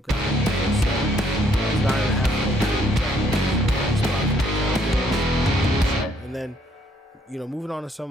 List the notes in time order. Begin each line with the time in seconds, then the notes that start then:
0.10 C#1 C#2 G#2 C#3, kick, crash
0.28 C#1 C#2 G#2
0.46 F#1 F#2 C#3 F#3, snare, crash
0.64 C#1 C#2 G#2
0.82 C#1 C#2 G#2 C#3, kick, crash
1.00 C#1 C#2 G#2
1.18 F#1 F#2 C#3 F#3, snare, crash
1.36 C#1 C#2 G#2
1.54 A1 A2 E3 A3, kick, crash
1.71 C#1 C#2 G#2
1.89 G#1 G#2 D#3 G#3, snare, crash
2.07 C#1 C#2 G#2
2.24 C#1 C#2 G#2 C#3, kick, crash
2.42 C#1 C#2 G#2
2.60 G#1 G#2 D#3 G#3, snare, crash
2.77 C#1 C#2 G#2
2.97 C#1 C#2 G#2 C#3, kick, crash
3.14 C#1 C#2 G#2
3.32 F#1 F#2 C#3 F#3, snare, crash
3.50 C#1 C#2 G#2
3.68 C#1 C#2 G#2 C#3, kick, crash
3.86 C#1 C#2 G#2
4.03 F#1 F#2 C#3 F#3, snare, crash
4.21 C#1 C#2 G#2
4.39 G#1 G#2 D#3 G#3, kick, crash
4.74 A1 A2 E3 A3, snare, crash
4.92 B1 B2 F#3 B3, kick
5.10 E1 E2 B2 E3, snare
5.46 C#1 C#2 G#2 C#3, mid tom
5.64 floor tom
5.81 C#1 C#2 G#2 C#3, kick, crash